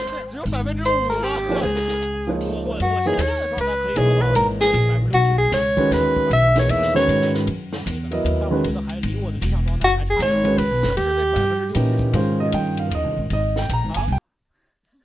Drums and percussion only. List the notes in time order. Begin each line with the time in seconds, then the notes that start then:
0.07 closed hi-hat
0.46 open hi-hat
0.85 closed hi-hat
1.10 open hi-hat
1.24 open hi-hat
1.63 open hi-hat
1.75 snare
1.88 snare
2.02 closed hi-hat
2.41 open hi-hat
2.80 ride
3.19 hi-hat pedal, ride
3.58 ride
3.96 ride
4.35 hi-hat pedal, ride
4.60 snare, ride
4.74 ride
5.13 ride
5.52 snare, hi-hat pedal, ride
5.77 kick, ride
5.92 snare, ride
6.16 kick
6.31 ride
6.55 snare, ride
6.69 hi-hat pedal, ride
6.82 snare
6.95 snare
7.09 ride
7.21 snare
7.34 snare
7.47 ride
7.73 snare
7.87 hi-hat pedal, ride
8.11 ride
8.26 ride
8.64 ride
8.89 ride
9.03 ride
9.42 hi-hat pedal, ride
9.67 ride
9.81 ride
10.20 hi-hat pedal, ride
10.45 ride
10.58 ride
10.83 snare
10.97 ride
11.36 ride
11.75 hi-hat pedal, ride
11.99 kick
12.13 ride
12.52 hi-hat pedal, ride
12.77 ride
12.91 ride
13.30 ride
13.56 snare
13.69 hi-hat pedal, ride
13.94 ride